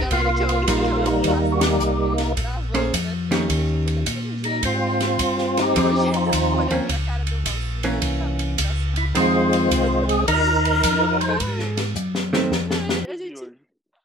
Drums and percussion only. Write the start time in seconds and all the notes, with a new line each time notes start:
0.11 kick, ride
0.49 ride
0.67 kick, hi-hat pedal, ride
1.06 ride
1.24 kick, ride
1.61 snare, ride
1.80 hi-hat pedal
2.18 snare, ride
2.37 kick, ride
2.75 ride
2.93 kick, hi-hat pedal, ride
3.32 snare, ride
3.50 kick, ride
3.88 ride
4.06 kick, hi-hat pedal, ride
4.44 ride
4.63 kick, ride
5.00 snare, ride
5.19 kick, hi-hat pedal, ride
5.38 snare
5.57 snare, ride
5.76 kick, ride
6.14 ride
6.33 kick, hi-hat pedal, ride
6.70 ride
6.89 kick, ride
7.27 ride
7.46 kick, hi-hat pedal, ride
7.83 ride
8.02 kick, ride
8.39 ride
8.58 kick, hi-hat pedal, ride
8.96 ride
9.15 kick, ride
9.53 ride
9.71 kick, hi-hat pedal, ride
10.09 ride
10.28 kick, ride
10.65 ride
10.83 kick, hi-hat pedal, ride
11.21 ride
11.40 kick, ride
11.59 snare
11.77 snare, ride
11.96 hi-hat pedal
12.15 snare
12.33 snare
12.52 snare
12.71 snare
12.89 snare